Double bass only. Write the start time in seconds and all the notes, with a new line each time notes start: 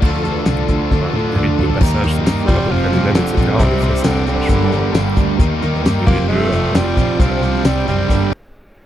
0.02 D2
0.24 D2
0.47 C2
0.68 D2
0.91 D2
1.14 A2
1.37 D2
1.59 D2
1.81 D#2
2.04 D#2
2.26 G2
2.48 F1
2.71 F1
2.93 F1
3.15 F1
3.37 A#1
3.60 C2
3.81 C2
4.03 C2
4.26 C2
4.49 G1
4.71 G1
4.93 G1
5.17 D2
5.39 D#2
5.62 D#2
5.84 G2
6.07 F1
6.28 F1
6.51 F1
6.72 F1
6.97 A#1
7.19 C2
7.41 C2
7.64 C2
7.85 F#1
8.09 G1
8.30 G1